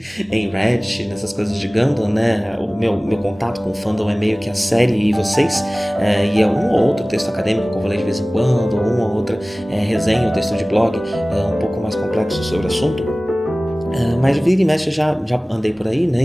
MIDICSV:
0, 0, Header, 1, 2, 480
1, 0, Start_track
1, 0, Key_signature, 1, "major"
1, 0, Tempo, 397614
1, 357, Time_signature, 3, 2, 24, 8
1, 5155, Tempo, 425532
1, 7075, Tempo, 400267
1, 9955, Tempo, 391645
1, 17457, End_track
2, 0, Start_track
2, 0, Title_t, "Grand piano"
2, 0, Program_c, 0, 0
2, 355, Note_on_c, 0, 43, 29
2, 605, Control_c, 0, 64, 127
2, 828, Note_off_c, 0, 43, 0
2, 842, Note_on_c, 0, 55, 24
2, 846, Note_on_c, 0, 62, 24
2, 850, Note_on_c, 0, 71, 26
2, 1280, Note_off_c, 0, 55, 0
2, 1282, Note_off_c, 0, 62, 0
2, 1284, Note_off_c, 0, 71, 0
2, 1333, Note_on_c, 0, 55, 25
2, 1335, Note_on_c, 0, 62, 24
2, 1341, Control_c, 0, 64, 0
2, 1345, Note_on_c, 0, 71, 26
2, 1758, Note_off_c, 0, 55, 0
2, 1760, Note_off_c, 0, 62, 0
2, 1765, Note_off_c, 0, 71, 0
2, 1804, Note_on_c, 0, 43, 33
2, 2034, Control_c, 0, 64, 127
2, 2258, Note_off_c, 0, 43, 0
2, 2280, Note_on_c, 0, 55, 27
2, 2290, Note_on_c, 0, 62, 26
2, 2295, Note_on_c, 0, 71, 29
2, 2717, Note_off_c, 0, 55, 0
2, 2723, Note_off_c, 0, 62, 0
2, 2725, Note_off_c, 0, 71, 0
2, 2770, Note_on_c, 0, 55, 25
2, 2774, Note_on_c, 0, 62, 27
2, 2780, Control_c, 0, 64, 0
2, 2783, Note_on_c, 0, 71, 27
2, 3189, Note_off_c, 0, 55, 0
2, 3191, Note_off_c, 0, 62, 0
2, 3196, Note_off_c, 0, 71, 0
2, 3237, Note_on_c, 0, 43, 36
2, 3460, Control_c, 0, 64, 127
2, 3697, Note_off_c, 0, 43, 0
2, 3700, Note_on_c, 0, 55, 30
2, 3710, Note_on_c, 0, 62, 32
2, 3714, Note_on_c, 0, 71, 34
2, 4152, Note_off_c, 0, 55, 0
2, 4157, Note_off_c, 0, 62, 0
2, 4159, Note_off_c, 0, 71, 0
2, 4217, Note_on_c, 0, 55, 30
2, 4217, Note_on_c, 0, 62, 30
2, 4218, Control_c, 0, 64, 0
2, 4224, Note_on_c, 0, 71, 33
2, 4640, Note_off_c, 0, 55, 0
2, 4640, Note_off_c, 0, 62, 0
2, 4644, Note_off_c, 0, 71, 0
2, 4685, Note_on_c, 0, 43, 38
2, 4915, Control_c, 0, 64, 127
2, 5142, Note_off_c, 0, 43, 0
2, 5165, Note_on_c, 0, 55, 28
2, 5169, Note_on_c, 0, 62, 27
2, 5175, Note_on_c, 0, 71, 31
2, 5603, Note_off_c, 0, 55, 0
2, 5605, Note_off_c, 0, 62, 0
2, 5608, Note_off_c, 0, 71, 0
2, 5649, Note_on_c, 0, 55, 27
2, 5649, Note_on_c, 0, 62, 28
2, 5656, Note_on_c, 0, 71, 28
2, 5658, Control_c, 0, 64, 0
2, 6098, Note_off_c, 0, 55, 0
2, 6098, Note_off_c, 0, 62, 0
2, 6101, Note_off_c, 0, 71, 0
2, 6124, Note_on_c, 0, 79, 49
2, 6137, Note_on_c, 0, 43, 32
2, 6137, Note_on_c, 0, 74, 39
2, 6352, Note_off_c, 0, 74, 0
2, 6356, Note_on_c, 0, 81, 56
2, 6357, Control_c, 0, 64, 127
2, 6362, Note_off_c, 0, 79, 0
2, 6370, Note_on_c, 0, 78, 38
2, 6585, Note_on_c, 0, 79, 50
2, 6588, Note_off_c, 0, 78, 0
2, 6589, Note_off_c, 0, 43, 0
2, 6597, Note_off_c, 0, 81, 0
2, 6598, Note_on_c, 0, 74, 38
2, 6600, Note_on_c, 0, 55, 23
2, 6600, Note_on_c, 0, 59, 24
2, 6607, Note_on_c, 0, 62, 29
2, 6621, Control_c, 0, 64, 0
2, 6815, Note_on_c, 0, 78, 46
2, 6817, Note_off_c, 0, 74, 0
2, 6830, Note_off_c, 0, 79, 0
2, 6834, Note_on_c, 0, 74, 36
2, 7027, Note_off_c, 0, 55, 0
2, 7027, Note_off_c, 0, 59, 0
2, 7030, Note_off_c, 0, 62, 0
2, 7052, Note_on_c, 0, 76, 43
2, 7055, Note_off_c, 0, 74, 0
2, 7060, Note_on_c, 0, 55, 23
2, 7061, Note_on_c, 0, 72, 38
2, 7062, Note_off_c, 0, 78, 0
2, 7068, Note_on_c, 0, 62, 28
2, 7069, Note_on_c, 0, 59, 23
2, 7295, Note_off_c, 0, 72, 0
2, 7300, Note_on_c, 0, 74, 51
2, 7307, Note_off_c, 0, 76, 0
2, 7310, Note_on_c, 0, 71, 35
2, 7501, Note_off_c, 0, 55, 0
2, 7505, Note_off_c, 0, 59, 0
2, 7505, Note_off_c, 0, 62, 0
2, 7535, Note_off_c, 0, 71, 0
2, 7537, Note_off_c, 0, 74, 0
2, 7543, Note_on_c, 0, 79, 52
2, 7553, Note_on_c, 0, 43, 30
2, 7555, Note_on_c, 0, 74, 43
2, 7768, Note_off_c, 0, 74, 0
2, 7777, Note_on_c, 0, 78, 50
2, 7785, Note_off_c, 0, 79, 0
2, 7786, Note_on_c, 0, 74, 36
2, 7788, Control_c, 0, 64, 127
2, 8012, Note_off_c, 0, 74, 0
2, 8016, Note_off_c, 0, 43, 0
2, 8024, Note_off_c, 0, 78, 0
2, 8024, Note_on_c, 0, 76, 52
2, 8034, Note_on_c, 0, 55, 24
2, 8037, Note_on_c, 0, 59, 26
2, 8038, Note_on_c, 0, 72, 39
2, 8044, Note_on_c, 0, 62, 27
2, 8045, Control_c, 0, 64, 0
2, 8468, Note_off_c, 0, 55, 0
2, 8470, Note_off_c, 0, 59, 0
2, 8474, Note_off_c, 0, 62, 0
2, 8484, Note_off_c, 0, 72, 0
2, 8511, Note_off_c, 0, 76, 0
2, 8511, Note_on_c, 0, 74, 51
2, 8521, Note_on_c, 0, 55, 24
2, 8524, Note_on_c, 0, 71, 36
2, 8527, Note_on_c, 0, 59, 25
2, 8532, Note_on_c, 0, 62, 26
2, 8744, Note_off_c, 0, 71, 0
2, 8748, Note_on_c, 0, 76, 48
2, 8754, Note_off_c, 0, 74, 0
2, 8760, Note_on_c, 0, 72, 39
2, 8948, Note_off_c, 0, 55, 0
2, 8952, Note_off_c, 0, 59, 0
2, 8954, Note_off_c, 0, 62, 0
2, 8978, Note_off_c, 0, 72, 0
2, 8988, Note_off_c, 0, 76, 0
2, 8988, Note_on_c, 0, 74, 48
2, 8997, Note_on_c, 0, 42, 32
2, 8997, Note_on_c, 0, 69, 35
2, 9230, Control_c, 0, 64, 127
2, 9438, Note_off_c, 0, 69, 0
2, 9457, Note_off_c, 0, 42, 0
2, 9462, Note_on_c, 0, 72, 47
2, 9466, Note_off_c, 0, 74, 0
2, 9475, Note_on_c, 0, 69, 35
2, 9477, Note_on_c, 0, 57, 25
2, 9481, Note_on_c, 0, 60, 26
2, 9482, Note_on_c, 0, 62, 29
2, 9911, Note_off_c, 0, 57, 0
2, 9913, Note_off_c, 0, 60, 0
2, 9914, Note_off_c, 0, 62, 0
2, 9924, Note_off_c, 0, 69, 0
2, 9950, Note_on_c, 0, 74, 50
2, 9952, Note_off_c, 0, 72, 0
2, 9956, Note_on_c, 0, 57, 26
2, 9965, Note_on_c, 0, 60, 26
2, 9966, Note_on_c, 0, 69, 39
2, 9968, Note_on_c, 0, 62, 27
2, 9971, Control_c, 0, 64, 0
2, 10188, Note_on_c, 0, 72, 53
2, 10191, Note_off_c, 0, 69, 0
2, 10200, Note_off_c, 0, 74, 0
2, 10210, Note_on_c, 0, 69, 39
2, 10395, Note_off_c, 0, 57, 0
2, 10400, Note_off_c, 0, 60, 0
2, 10401, Note_off_c, 0, 62, 0
2, 10430, Note_off_c, 0, 69, 0
2, 10433, Note_on_c, 0, 71, 50
2, 10436, Note_off_c, 0, 72, 0
2, 10443, Note_on_c, 0, 43, 33
2, 10446, Note_on_c, 0, 67, 36
2, 10651, Control_c, 0, 64, 127
2, 10912, Note_off_c, 0, 43, 0
2, 10938, Note_on_c, 0, 55, 25
2, 10949, Note_on_c, 0, 62, 28
2, 10950, Note_on_c, 0, 59, 25
2, 11376, Note_off_c, 0, 55, 0
2, 11382, Note_off_c, 0, 62, 0
2, 11383, Note_off_c, 0, 59, 0
2, 11419, Note_on_c, 0, 55, 25
2, 11424, Note_on_c, 0, 59, 25
2, 11426, Note_on_c, 0, 62, 30
2, 11429, Control_c, 0, 64, 0
2, 11847, Note_off_c, 0, 55, 0
2, 11847, Note_off_c, 0, 67, 0
2, 11849, Note_off_c, 0, 59, 0
2, 11851, Note_off_c, 0, 62, 0
2, 11881, Note_off_c, 0, 71, 0
2, 11887, Note_on_c, 0, 76, 53
2, 11899, Note_on_c, 0, 40, 32
2, 11899, Note_on_c, 0, 71, 39
2, 12111, Note_off_c, 0, 71, 0
2, 12113, Control_c, 0, 64, 127
2, 12120, Note_off_c, 0, 76, 0
2, 12120, Note_on_c, 0, 78, 56
2, 12133, Note_on_c, 0, 74, 44
2, 12346, Note_on_c, 0, 76, 52
2, 12347, Note_off_c, 0, 40, 0
2, 12347, Note_off_c, 0, 74, 0
2, 12357, Note_off_c, 0, 78, 0
2, 12357, Note_on_c, 0, 55, 27
2, 12363, Note_on_c, 0, 71, 42
2, 12366, Note_on_c, 0, 59, 27
2, 12367, Note_on_c, 0, 62, 26
2, 12371, Control_c, 0, 64, 0
2, 12585, Note_off_c, 0, 71, 0
2, 12591, Note_on_c, 0, 74, 48
2, 12593, Note_off_c, 0, 76, 0
2, 12607, Note_on_c, 0, 71, 36
2, 12796, Note_off_c, 0, 55, 0
2, 12801, Note_off_c, 0, 59, 0
2, 12801, Note_off_c, 0, 62, 0
2, 12832, Note_off_c, 0, 71, 0
2, 12834, Note_on_c, 0, 72, 51
2, 12841, Note_off_c, 0, 74, 0
2, 12848, Note_on_c, 0, 55, 26
2, 12855, Note_on_c, 0, 69, 36
2, 12858, Note_on_c, 0, 59, 27
2, 12861, Note_on_c, 0, 62, 28
2, 13079, Note_off_c, 0, 69, 0
2, 13085, Note_off_c, 0, 72, 0
2, 13086, Note_on_c, 0, 71, 48
2, 13101, Note_on_c, 0, 67, 43
2, 13284, Note_off_c, 0, 55, 0
2, 13290, Note_off_c, 0, 59, 0
2, 13291, Note_off_c, 0, 62, 0
2, 13320, Note_off_c, 0, 67, 0
2, 13329, Note_off_c, 0, 71, 0
2, 13329, Note_on_c, 0, 76, 55
2, 13344, Note_on_c, 0, 40, 33
2, 13351, Note_on_c, 0, 71, 42
2, 13543, Control_c, 0, 64, 127
2, 13558, Note_on_c, 0, 74, 56
2, 13559, Note_off_c, 0, 71, 0
2, 13569, Note_off_c, 0, 76, 0
2, 13577, Note_on_c, 0, 71, 39
2, 13795, Note_off_c, 0, 71, 0
2, 13799, Note_on_c, 0, 72, 54
2, 13801, Note_off_c, 0, 40, 0
2, 13802, Note_off_c, 0, 74, 0
2, 13812, Note_on_c, 0, 55, 27
2, 13815, Note_on_c, 0, 59, 27
2, 13815, Note_on_c, 0, 69, 37
2, 13820, Control_c, 0, 64, 0
2, 13820, Note_on_c, 0, 62, 30
2, 14244, Note_off_c, 0, 55, 0
2, 14245, Note_off_c, 0, 59, 0
2, 14248, Note_off_c, 0, 62, 0
2, 14260, Note_off_c, 0, 69, 0
2, 14285, Note_off_c, 0, 72, 0
2, 14298, Note_on_c, 0, 71, 55
2, 14304, Note_on_c, 0, 55, 26
2, 14309, Note_on_c, 0, 67, 37
2, 14318, Note_on_c, 0, 59, 28
2, 14319, Note_on_c, 0, 62, 30
2, 14527, Note_off_c, 0, 67, 0
2, 14532, Note_on_c, 0, 72, 54
2, 14538, Note_off_c, 0, 71, 0
2, 14547, Note_on_c, 0, 69, 43
2, 14730, Note_off_c, 0, 55, 0
2, 14737, Note_off_c, 0, 59, 0
2, 14738, Note_off_c, 0, 62, 0
2, 14761, Note_off_c, 0, 69, 0
2, 14762, Note_on_c, 0, 71, 51
2, 14769, Note_off_c, 0, 72, 0
2, 14772, Note_on_c, 0, 39, 34
2, 14777, Note_on_c, 0, 66, 40
2, 14962, Control_c, 0, 64, 127
2, 15209, Note_off_c, 0, 66, 0
2, 15226, Note_off_c, 0, 39, 0
2, 15234, Note_off_c, 0, 71, 0
2, 15234, Note_on_c, 0, 69, 57
2, 15245, Note_on_c, 0, 57, 26
2, 15247, Note_on_c, 0, 66, 41
2, 15251, Note_on_c, 0, 59, 29
2, 15676, Note_off_c, 0, 57, 0
2, 15679, Note_off_c, 0, 59, 0
2, 15691, Note_off_c, 0, 66, 0
2, 15707, Note_on_c, 0, 71, 49
2, 15715, Note_on_c, 0, 57, 28
2, 15716, Note_on_c, 0, 66, 43
2, 15718, Note_off_c, 0, 69, 0
2, 15721, Note_on_c, 0, 59, 27
2, 15734, Control_c, 0, 64, 0
2, 15942, Note_off_c, 0, 66, 0
2, 15954, Note_off_c, 0, 71, 0
2, 15971, Note_on_c, 0, 69, 61
2, 15980, Note_on_c, 0, 66, 40
2, 16142, Note_off_c, 0, 57, 0
2, 16145, Note_off_c, 0, 59, 0
2, 16182, Note_on_c, 0, 67, 53
2, 16186, Note_off_c, 0, 66, 0
2, 16198, Note_off_c, 0, 69, 0
2, 16198, Note_on_c, 0, 40, 36
2, 16201, Note_on_c, 0, 64, 43
2, 16425, Control_c, 0, 64, 127
2, 16651, Note_off_c, 0, 40, 0
2, 16658, Note_off_c, 0, 64, 0
2, 16667, Note_on_c, 0, 55, 29
2, 16673, Note_on_c, 0, 59, 31
2, 16677, Note_on_c, 0, 64, 32
2, 17106, Note_off_c, 0, 55, 0
2, 17109, Note_off_c, 0, 59, 0
2, 17111, Note_off_c, 0, 64, 0
2, 17162, Note_on_c, 0, 55, 29
2, 17163, Control_c, 0, 64, 0
2, 17164, Note_on_c, 0, 59, 28
2, 17174, Note_on_c, 0, 64, 29
2, 17457, Note_off_c, 0, 55, 0
2, 17457, Note_off_c, 0, 59, 0
2, 17457, Note_off_c, 0, 64, 0
2, 17457, Note_off_c, 0, 67, 0
2, 17457, End_track
0, 0, End_of_file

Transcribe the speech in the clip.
em Nessas coisas de Gundam, né? O meu, meu contato com o fandom é meio que a série e vocês, é, e é um ou outro texto acadêmico que eu vou ler de vez em quando, ou uma ou outra é, resenha ou texto de blog é, um pouco mais complexo sobre o assunto. Uh, mas vira e mexe já, já andei por aí, né?